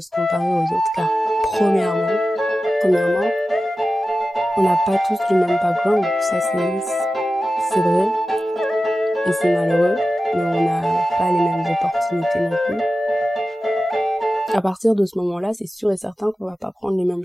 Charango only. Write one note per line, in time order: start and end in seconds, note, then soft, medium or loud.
0.97 1.25 E4 medium
0.97 1.25 A4 medium
0.97 1.25 C#5 medium
0.97 1.25 E5 medium
0.97 1.26 A5 medium
1.26 1.40 E4 soft
1.26 1.39 A4 soft
1.26 1.39 E5 soft
1.26 1.38 A5 medium
1.39 1.52 E4 soft
1.39 1.52 A4 soft
1.39 1.53 A5 soft
1.53 1.80 E4 medium
1.53 1.81 A4 medium
1.53 1.81 C#5 medium
1.53 1.80 E5 medium
1.53 1.81 A5 medium
1.81 1.94 E4 medium
1.81 1.94 A4 medium
1.81 1.94 E5 medium
1.81 1.93 A5 medium
1.94 2.07 E4 soft
1.94 2.07 A4 soft
1.94 2.07 A5 soft
2.07 2.35 E4 medium
2.07 2.36 A4 medium
2.07 2.37 C#5 medium
2.07 2.35 E5 medium
2.07 2.37 A5 medium
2.36 2.49 E4 medium
2.36 2.49 A4 soft
2.36 2.49 E5 soft
2.36 2.48 A5 medium
2.49 2.62 E4 soft
2.49 2.62 A4 soft
2.49 2.64 A5 medium
2.63 2.90 A4 medium
2.63 2.90 D5 medium
2.63 2.91 F5 medium
2.91 3.06 A4 soft
2.91 3.07 D5 medium
2.91 3.05 F5 medium
3.06 3.20 D5 soft
3.06 3.21 F5 soft
3.21 3.48 A4 medium
3.21 3.48 D5 medium
3.21 3.49 F5 medium
3.49 3.64 A4 medium
3.49 3.64 D5 medium
3.49 3.62 F5 medium
3.64 3.77 D5 soft
3.64 3.78 F5 soft
3.77 4.05 A4 medium
3.77 4.06 D5 medium
3.77 4.07 F5 medium
4.06 4.20 A4 medium
4.06 4.21 D5 soft
4.06 4.19 F5 soft
4.20 4.34 D5 soft
4.20 4.34 F5 medium
4.35 4.62 A#4 medium
4.35 4.62 D5 medium
4.35 4.63 F5 medium
4.63 4.77 A#4 medium
4.63 4.77 D5 medium
4.63 4.76 F5 medium
4.77 4.91 D5 soft
4.77 4.91 F5 medium
4.91 5.18 A#4 medium
4.91 5.19 D5 medium
4.91 5.20 F5 medium
5.20 5.33 A#4 soft
5.20 5.33 D5 medium
5.20 5.32 F5 medium
5.33 5.46 D5 soft
5.33 5.46 F5 soft
5.47 5.74 A#4 medium
5.47 5.75 D5 medium
5.47 5.75 F5 medium
5.75 5.89 A#4 soft
5.75 5.89 D5 soft
5.75 5.88 F5 medium
5.90 6.02 D5 soft
5.90 6.03 F5 soft
6.02 6.29 E4 medium
6.02 6.31 G4 medium
6.02 6.30 C5 medium
6.02 6.29 E5 medium
6.02 6.30 G5 medium
6.30 6.44 E4 medium
6.30 6.44 C5 soft
6.30 6.45 E5 soft
6.30 6.42 G5 medium
6.43 6.57 E4 soft
6.43 6.57 C5 soft
6.43 6.57 G5 soft
6.57 6.85 E4 medium
6.57 6.87 G4 medium
6.57 6.86 C5 medium
6.57 6.86 E5 medium
6.57 6.86 G5 medium
6.87 7.00 E4 medium
6.87 7.00 C5 soft
6.87 7.02 E5 soft
6.87 6.98 G5 medium
7.00 7.14 E4 soft
7.00 7.14 C5 soft
7.00 7.14 G5 soft
7.15 7.42 E4 medium
7.15 7.44 G4 medium
7.15 7.42 C5 medium
7.15 7.42 E5 medium
7.15 7.43 G5 medium
7.43 7.57 E4 soft
7.43 7.56 C5 soft
7.43 7.58 E5 medium
7.43 7.55 G5 medium
7.56 7.70 E4 soft
7.56 7.71 C5 soft
7.56 7.71 G5 soft
7.71 7.98 E4 medium
7.71 7.98 A4 medium
7.71 8.00 C#5 medium
7.71 7.98 E5 medium
7.71 7.99 A5 medium
7.99 8.14 E4 medium
7.99 8.13 A4 soft
7.99 8.14 E5 soft
7.99 8.12 A5 soft
8.13 8.28 E4 soft
8.13 8.29 A4 soft
8.13 8.28 A5 medium
8.28 8.55 E4 medium
8.28 8.55 A4 medium
8.28 8.57 C#5 medium
8.28 8.54 E5 medium
8.28 8.57 A5 medium
8.56 8.71 E4 medium
8.56 8.71 A4 medium
8.56 8.70 E5 medium
8.56 8.70 A5 medium
8.71 8.84 E4 soft
8.71 8.84 A4 soft
8.71 8.84 A5 soft
8.84 9.13 E4 medium
8.84 9.13 A4 medium
8.84 9.13 C#5 soft
8.84 9.12 E5 medium
8.84 9.13 A5 medium
9.13 9.26 E4 soft
9.13 9.26 A4 soft
9.13 9.27 E5 soft
9.13 9.25 A5 medium
9.26 9.40 E4 soft
9.26 9.39 A4 soft
9.26 9.40 A5 soft
9.40 9.67 A4 medium
9.40 9.69 D5 medium
9.40 9.69 F5 medium
9.69 9.83 A4 soft
9.69 9.83 D5 medium
9.69 9.81 F5 medium
9.82 9.96 D5 soft
9.82 9.96 F5 soft
9.96 10.23 A4 medium
9.96 10.24 D5 medium
9.96 10.24 F5 medium
10.24 10.39 A4 medium
10.24 10.39 D5 medium
10.24 10.37 F5 medium
10.38 10.51 D5 soft
10.38 10.52 F5 soft
10.52 10.81 A4 medium
10.52 10.80 D5 medium
10.52 10.81 F5 medium
10.82 10.96 A4 medium
10.82 10.95 D5 soft
10.82 10.94 F5 medium
10.95 11.10 D5 soft
10.95 11.10 F5 medium
11.10 11.36 A#4 medium
11.10 11.38 D5 medium
11.10 11.37 F5 medium
11.37 11.52 A#4 soft
11.37 11.51 D5 soft
11.37 11.50 F5 medium
11.52 11.63 D5 soft
11.52 11.64 F5 medium
11.64 11.93 A#4 medium
11.64 11.93 D5 medium
11.64 11.94 F5 medium
11.94 12.09 A#4 soft
11.94 12.08 D5 medium
11.94 12.07 F5 medium
12.08 12.21 D5 soft
12.08 12.21 F5 soft
12.21 12.49 A#4 medium
12.21 12.50 D5 medium
12.21 12.50 F5 medium
12.51 12.65 A#4 soft
12.51 12.65 D5 medium
12.51 12.63 F5 medium
12.65 12.77 D5 soft
12.65 12.77 F5 medium
12.78 13.06 A4 medium
12.78 13.07 D5 medium
12.78 13.07 F5 medium
13.07 13.22 A4 soft
13.07 13.21 D5 medium
13.07 13.20 F5 medium
13.21 13.34 D5 soft
13.21 13.35 F5 soft
13.35 13.62 A4 medium
13.35 13.63 D5 medium
13.35 13.63 F5 medium
13.63 13.78 A4 medium
13.63 13.76 D5 medium
13.63 13.75 F5 medium
13.76 13.91 D5 soft
13.76 13.91 F5 medium
13.92 14.19 A4 medium
13.92 14.20 D5 medium
13.92 14.20 F5 medium
14.21 14.35 A4 medium
14.21 14.34 D5 medium
14.21 14.33 F5 medium
14.34 14.47 D5 soft
14.34 14.48 F5 medium
14.48 14.56 E4 medium
14.48 14.56 A4 medium
14.48 14.56 C#5 medium
14.48 14.56 E5 medium
14.48 14.56 A5 medium